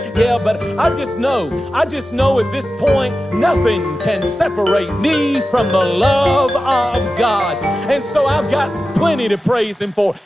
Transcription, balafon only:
0.00 0.17 C5 medium
0.17 0.63 A#4 medium
0.61 0.84 G4 medium
0.85 1.70 A4 medium
2.87 3.33 G4 medium
3.32 3.39 F4 medium
3.40 3.45 F4 medium
3.47 3.53 F4 medium
3.54 3.61 F4 medium
3.62 3.69 F4 medium
3.70 3.76 F4 medium
3.77 3.83 F4 soft
3.85 3.92 F4 medium
4.00 4.14 D5 medium
4.15 4.22 D5 medium
4.22 4.64 C5 medium
4.67 5.13 A4 loud
5.13 5.36 A#4 medium
5.35 5.58 D5 medium
5.57 5.62 C5 medium
5.63 5.69 C5 medium
5.70 5.80 C5 medium
5.81 5.91 A#4 medium
6.03 6.26 D5 medium
6.26 6.49 F5 medium
6.49 6.71 C5 medium
6.71 6.94 D5 medium
6.94 7.17 C5 medium
7.17 7.40 E5 medium
7.40 7.63 F5 medium
7.63 8.49 G5 medium

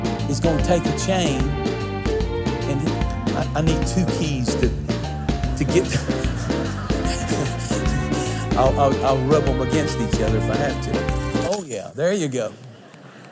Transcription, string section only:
0.00 0.41 G#3 medium
0.00 0.41 D4 medium
0.44 1.21 A3 medium
0.44 1.21 D4 medium
0.44 1.22 F4 medium
1.26 2.02 A#3 medium
1.26 2.02 D4 medium
1.26 2.06 G4 medium
2.07 2.21 A4 medium
2.22 2.98 D4 medium
2.22 2.86 F4 medium
2.22 2.45 A#4 loud
2.47 2.61 A4 medium
2.62 2.87 G4 medium
2.87 3.64 A#3 medium
2.87 3.64 C4 medium
2.87 3.24 F4 medium
6.91 7.67 A3 medium
6.91 7.68 C4 medium
6.91 7.67 F4 medium
7.71 8.48 A3 medium
7.71 8.48 C4 medium
7.71 8.48 F#4 medium
8.54 8.67 G4 medium
8.67 9.43 D4 medium
8.67 9.43 F4 medium
8.67 9.07 A4 medium
9.08 9.31 A4 medium
9.33 10.09 D#4 medium
9.33 10.10 G4 medium
9.33 10.10 A#4 medium
10.15 10.91 A3 medium
10.15 10.90 D4 medium
10.15 10.95 F4 medium
10.95 11.49 C4 medium
10.95 11.49 D4 medium
10.95 11.49 G4 medium

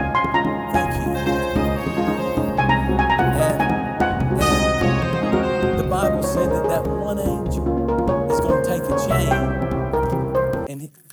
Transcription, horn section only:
1.15 1.24 C5 loud
1.25 1.53 C5 medium
1.55 1.68 D#5 loud
1.69 1.76 D#5 medium
1.76 2.17 C#5 loud
2.17 2.46 C5 medium
4.41 4.79 D#5 loud
4.81 5.02 C#5 loud
5.02 5.22 C5 loud
5.22 5.32 G#4 medium
5.32 5.41 A#4 medium
5.42 5.80 C5 medium

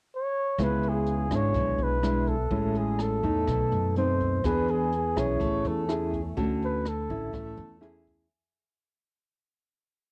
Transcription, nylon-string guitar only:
0.58 1.53 C#3 soft
0.58 1.27 G#3 soft
0.58 1.28 B3 medium
0.58 1.27 E4 medium
1.31 1.99 G#3 medium
1.31 2.00 D4 medium
1.31 2.00 E4 medium
1.56 2.49 B2 medium
2.02 2.34 G#3 soft
2.02 2.34 D4 medium
2.02 2.34 E4 medium
2.51 3.45 A2 medium
2.51 3.20 G#3 medium
2.51 3.20 C#4 medium
2.51 3.20 E4 medium
3.23 3.92 A3 medium
3.23 3.92 D#4 medium
3.48 4.42 B2 soft
3.97 4.41 A3 soft
3.97 4.41 C4 medium
3.97 4.41 D#4 medium
4.44 5.38 E3 medium
4.44 4.92 B3 medium
4.44 4.93 D4 medium
4.44 4.93 G#4 medium
5.16 5.85 C#4 medium
5.16 5.85 E4 medium
5.16 5.85 G#4 medium
5.40 6.34 A3 medium
5.88 6.20 C#4 medium
5.88 6.20 E4 medium
5.88 6.20 G#4 medium
6.37 7.31 D3 medium
6.37 6.85 C#4 medium
6.37 6.85 F#4 medium
6.37 6.85 A4 medium
7.10 7.78 C#4 soft
7.10 7.79 E4 medium
7.33 8.27 A3 medium
7.81 8.26 C#4 medium
7.81 8.26 E4 medium
7.81 8.26 G#4 medium

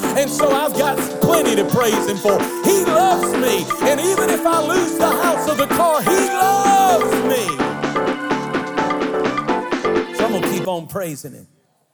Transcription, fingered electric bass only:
0.03 0.36 D2 medium
0.39 0.49 A1 medium
0.74 0.94 D2 medium
0.98 1.08 A1 medium
1.22 1.32 A1 medium
1.69 1.79 C2 loud
1.81 1.91 D2 medium
2.29 2.38 G1 loud
2.64 2.83 G1 medium
2.87 2.97 D2 medium
2.99 3.09 D2 medium
3.11 3.21 F2 medium
3.23 3.55 G1 medium
3.58 3.68 C2 medium
3.82 4.14 C2 loud
4.17 4.27 G2 loud
4.53 4.72 C2 medium
4.76 4.86 C3 medium
4.88 muted fingered electric bass stroke soft
5.00 5.10 G2 loud
5.47 5.57 C2 loud
5.59 5.69 C2 medium
6.07 6.16 G2 loud
6.41 6.61 C2 medium
6.65 6.75 G2 medium
6.78 6.87 G2 medium
6.89 6.99 C2 medium
7.01 7.33 C2 medium
7.36 7.46 C2 loud
7.60 7.92 D2 loud
7.96 8.05 A1 medium
8.31 8.50 D2 medium
8.54 8.64 A1 medium
8.66 muted fingered electric bass stroke soft
8.78 8.88 A1 medium
9.25 9.35 C2 loud
9.37 9.47 D2 medium
9.84 9.94 G1 loud
10.20 10.39 G1 medium
10.43 10.53 D2 medium
10.55 10.65 D2 medium

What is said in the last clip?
And so I've got plenty to praise Him for. He loves me. And even if I lose the house or the car, He loves me. So I'm going to keep on praising him.